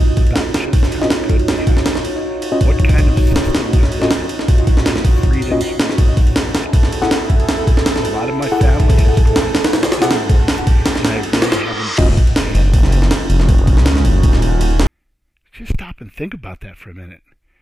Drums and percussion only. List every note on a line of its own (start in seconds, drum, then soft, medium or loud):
0.17 kick medium
0.17 ride medium
0.27 ride soft
0.36 snare loud
0.36 ride medium
0.54 snare loud
0.54 ride medium
0.73 kick loud
0.73 ride medium
0.83 snare soft
0.92 ride medium
1.02 snare soft
1.10 snare loud
1.10 ride medium
1.30 kick medium
1.30 ride medium
1.39 ride soft
1.48 snare loud
1.48 ride medium
1.67 kick medium
1.67 ride medium
1.77 snare medium
1.86 snare loud
1.86 ride medium
1.95 snare medium
2.05 ride medium
2.42 ride medium
2.61 kick loud
2.61 ride medium
2.80 kick medium
2.80 ride medium
2.89 kick loud
2.89 ride medium
2.98 kick loud
2.98 ride medium
3.17 kick medium
3.17 ride medium
3.27 ride soft
3.36 snare loud
3.36 ride medium
3.55 snare loud
3.55 ride medium
3.73 kick loud
3.73 ride medium
3.83 snare soft
3.92 ride medium
4.02 snare medium
4.11 snare loud
4.11 ride medium
4.29 ride medium
4.39 snare soft
4.48 kick loud
4.48 ride medium
4.58 ride soft
4.67 kick medium
4.67 ride medium
4.77 snare medium
4.86 snare loud
4.86 ride medium
4.96 snare medium
5.05 kick loud
5.05 ride medium
5.23 kick medium
5.23 ride medium
5.33 ride soft
5.42 ride medium
5.61 ride medium
5.80 snare loud
5.80 ride medium
5.89 snare soft
5.98 kick loud
5.98 ride medium
6.17 kick medium
6.17 ride medium
6.27 ride soft
6.36 snare loud
6.36 ride medium
6.55 snare loud
6.55 ride medium
6.73 kick loud
6.73 ride medium
6.83 snare soft
6.92 ride medium
7.02 snare medium
7.11 snare loud
7.11 ride medium
7.30 kick medium
7.30 ride medium
7.40 ride soft
7.49 snare loud
7.49 ride medium
7.67 kick medium
7.67 ride medium
7.77 snare medium
7.86 snare loud
7.86 ride medium
7.96 snare medium
8.05 ride medium
8.42 ride medium
8.61 kick loud
8.61 ride medium
8.80 kick medium
8.80 ride medium
8.90 kick loud
8.90 ride medium
8.98 kick loud
8.98 ride medium
9.17 kick loud
9.17 ride medium
9.27 ride soft
9.36 snare loud
9.36 ride medium
9.55 snare loud
9.55 ride medium
9.64 snare loud
9.64 ride medium
9.73 snare loud
9.73 ride medium
9.83 snare loud
9.83 ride medium
9.92 snare loud
9.92 ride medium
10.02 snare loud
10.02 ride medium
10.11 snare loud
10.11 ride medium
10.29 kick loud
10.29 ride medium
10.48 snare loud
10.48 ride medium
10.58 ride soft
10.67 kick loud
10.67 ride medium
10.86 snare loud
10.86 ride medium
10.96 snare medium
11.05 snare loud
11.05 ride medium
11.23 ride medium
11.33 snare loud
11.33 ride medium
11.42 snare loud
11.42 ride medium
11.52 snare loud
11.52 ride medium
11.98 kick loud
11.98 crash medium
11.98 ride medium
12.17 kick loud
12.17 ride medium
12.27 ride soft
12.36 snare loud
12.36 ride medium
12.55 ride medium
12.74 kick loud
12.74 ride medium
12.83 snare soft
12.92 ride medium
13.02 snare medium
13.11 snare loud
13.11 ride medium
13.30 ride medium
13.40 snare soft
13.49 kick loud
13.49 ride medium
13.58 ride soft
13.67 kick loud
13.67 ride medium
13.77 snare medium
13.86 snare loud
13.86 ride medium
13.96 snare medium
14.05 ride medium
14.23 kick loud
14.23 ride medium
14.33 snare soft
14.42 ride medium
14.61 ride medium
14.80 snare loud
14.80 ride medium